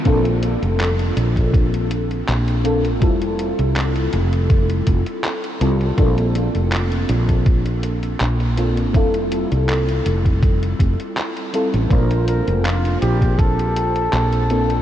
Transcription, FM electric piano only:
X:1
M:4/4
L:1/8
Q:"Swing 16ths" 1/4=81
K:Bblyd
V:1 name="FM electric piano"
[B,CDFA]6- [B,CDFA] [B,CDFA] | [G,CEFA]6- [G,CEFA] [G,CEFA] | [B,CDFA]6- [B,CDFA] [B,CDFA] | [G,CEFA]6- [G,CEFA] [G,CEFA] |
[B,CDFc]6- [B,CDFc] [B,CDFA] |]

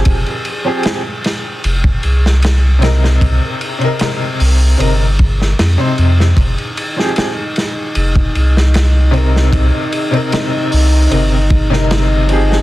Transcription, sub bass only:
X:1
M:4/4
L:1/8
Q:1/4=76
K:Fm
V:1 name="Sub bass" clef=bass
F,,, z3 F,,, C,,3 | C,, z2 C,, G,,, G,,, F,, F,, | F,,, z3 F,,, C,,3 | C,, z2 C,, G,,,4 |]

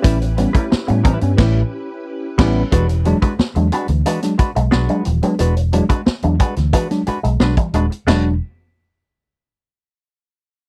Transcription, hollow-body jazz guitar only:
X:1
M:4/4
L:1/16
Q:1/4=90
K:A
V:1 name="Hollow-body jazz guitar"
[=G,CEB] z2 [G,CEB] z2 [G,CEB] z [G,CEB]2 z4 [G,CEB]2 | [G,DFB] z2 [G,DFB] z2 [G,DFB] z [G,DFB] z [G,DFB] z [G,DFB]2 z2 | [G,DFB] z2 [G,DFB] z2 [G,DFB] z [G,DFB] z [G,DFB] z [G,DFB] z [G,DFB] z | [G,DFB] z12 z3 |]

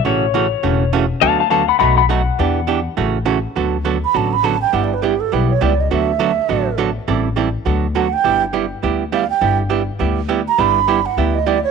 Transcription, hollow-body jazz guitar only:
X:1
M:4/4
L:1/8
Q:"Swing" 1/4=205
K:D
V:1 name="Hollow-body jazz guitar"
[C,E,A,CF] z [C,E,A,CF] z [C,E,A,CF] z [C,E,A,CF] z | [D,F,B,FA] z [D,F,B,FA] z [B,,F,A,^DF] z [B,,F,A,DF] z | [E,B,DG] z [E,B,DG] z [C,E,A,CF] z [C,E,A,CF] z | [D,F,B,FA] z [D,F,B,FA] z [D,F,B,FA] z [D,F,B,FA] z |
[G,B,EG] z [G,B,EG] z [G,B,EG] z [G,B,EG] z | [D,F,B,FA] z [D,F,B,FA] z [D,F,B,FA] z [D,F,B,FA] z | [E,G,=CEA] z [E,G,CEA] z [D,F,B,FA] z [D,F,B,FA] z | [G,B,EG] z [G,B,EG] z [G,B,EG] z [G,B,EG] z |
[G,B,EG] z [G,B,EG] z [G,B,EG] z [G,B,EG] z | [G,B,EG] z [G,B,EG] z [G,B,EG] z [G,B,EG] z |]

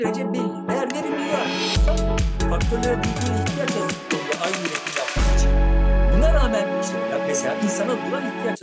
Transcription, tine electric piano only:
X:1
M:4/4
L:1/16
Q:"Swing 16ths" 1/4=140
K:F#m
V:1 name="Tine electric piano"
[F,EGA]3 [F,EGA] z2 [F,EGA] z2 [F,EGA] z2 [F,EGA] z [F,EGA] z | [F,EGA]3 [F,EGA] z2 [F,EGA] z2 [F,EGA] z2 [F,EGA] z [F,EGA] z | [E,DFGc]3 [E,DFGc] z2 [E,DFGc] z2 [D,CEF] z2 [D,CEF] z [D,CEF] z | [F,EAg]16- |
[F,EAg]16 |]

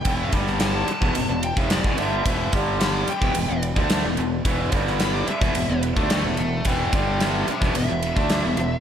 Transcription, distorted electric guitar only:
X:1
M:4/4
L:1/16
Q:1/4=109
K:Em
V:1 name="Distorted electric guitar" clef=bass
[E,,B,,E,]2 [G,,D,G,]4 z [E,,B,,] [E,,B,,] [E,,B,,]2 [=F,,C,=F,]2 [E,,B,,] [G,,D,G,]2 | [E,,B,,E,]2 [G,,D,G,]4 z [E,,B,,] [E,,B,,] [E,,B,,]2 [D,A,D]2 [E,,B,,] [E,,B,,]2 | [E,,B,,E,]2 [G,,D,G,]4 z [E,,B,,] [E,,B,,] [E,,B,,]2 [D,A,D]2 [E,,B,,] [E,,B,,]2 | [E,,B,,E,]2 [G,,D,G,]4 z [E,,B,,] [E,,B,,] [E,,B,,]2 [D,A,D]2 [E,,B,,] [E,,B,,]2 |]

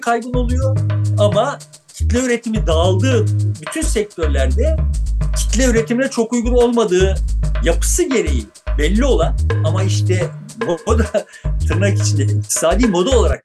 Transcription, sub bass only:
X:1
M:4/4
L:1/16
Q:"Swing 16ths" 1/4=108
K:C#mix
V:1 name="Sub bass" clef=bass
z2 G,,, D,, G,,4- G,, z4 z D,, z | z2 G,,, D,, G,,4- G,, z2 G,,, z2 C,,2- | C,,2 C,, G,,, G,,,4- G,,, z4 z G,,, z | z2 C,, G,,, G,,,4- G,,, z2 C,, z2 G,,,2- |
G,,,2 G,,, D,, G,,4- G,, z4 z D,, z | z2 G,,, D,, G,,4- G,, z2 G,,, z2 C,,2 |]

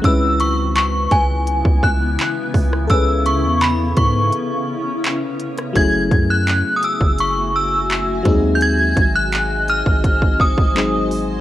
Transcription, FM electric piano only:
X:1
M:4/4
L:1/8
Q:1/4=84
K:F#m
V:1 name="FM electric piano"
[G,CEB]8 | [CGAB]8 | [F,A,CEG]6- [F,A,CEG] [F,G,^B,^DG]- | [F,G,^B,^DG]6 [F,G,B,DG]2 |]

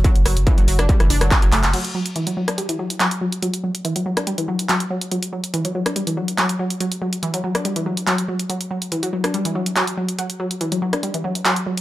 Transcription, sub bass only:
X:1
M:4/4
L:1/16
Q:1/4=142
K:Edor
V:1 name="Sub bass" clef=bass
z F,,, F,,, F,,, z F,,, F,,, F,,, z F,,, F,,, F,,, z F,,, F,,, F,,, | z16 | z16 | z16 |
z16 | z16 | z16 |]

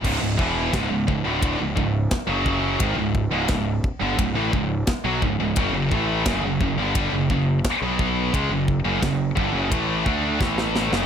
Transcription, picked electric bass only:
X:1
M:4/4
L:1/16
Q:1/4=87
K:C#phr
V:1 name="Picked electric bass" clef=bass
C,,, C,,, E,,,2 C,,, C,,, C,,, D,,,2 C,,, C,,,2 z F,,,3 | G,,, C,,,2 C,,, C,,,2 z =G,,, C,,, A,,, C,,,2 z B,,, C,,, C,,, | F,,, F,,, A,,,2 F,,, F,,, F,,, =G,,,2 F,,, F,,,2 z B,,,3 | C,, F,,,2 F,,, F,,,2 =G,,, F,,, A,,,2 D,,2 A,,,3 F,,, |]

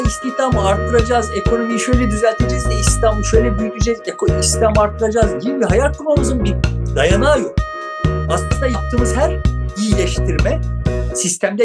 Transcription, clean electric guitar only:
X:1
M:4/4
L:1/16
Q:1/4=64
K:Ebm
V:1 name="Clean electric guitar"
z2 [GBe] [GBe] z2 [GBe] [GBe] z2 [^F=B^d] [FBd] z2 [FBd] [FBd] | z2 [GBe] [GBe] z2 [GBe] [GBe] z2 [FAd] [FAd] z2 [FAd] [FAd] | z2 [GBe] [GBe] z2 [GBe] [GBe] z2 [^F=B^d] [FBd] z2 [FBd] [FBd] |]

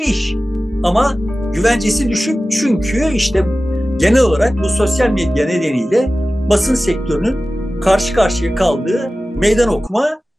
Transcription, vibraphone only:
X:1
M:4/4
L:1/8
Q:"Swing 16ths" 1/4=73
K:Gm
V:1 name="Vibraphone"
[A,DGA]3 [A,DGd] z4 | [CEGc]3 [CEGe] z4 | [B,EFB]3 [B,EFe] z4 |]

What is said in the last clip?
iş. Ama güvencesi düşük çünkü işte genel olarak bu sosyal medya nedeniyle basın sektörünün karşı karşıya kaldığı meydan okuma